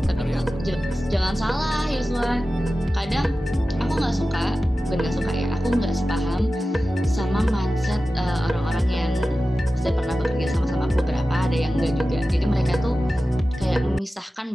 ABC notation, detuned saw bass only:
X:1
M:4/4
L:1/8
Q:"Swing 16ths" 1/4=137
K:Bm
V:1 name="Detuned saw bass" clef=bass
E,,,4- E,,, D,,,3 | E,,,4- E,,, z E,,, F,,, | F,,,4- F,,, E,,,3 | F,,,4- F,,, z2 F,, |
B,,,4- B,,, A,,,3 | B,,,4- B,,, z B,,, C,, | B,,,4- B,,, A,,,3 | B,,,4- B,,, z B,,, C,, |]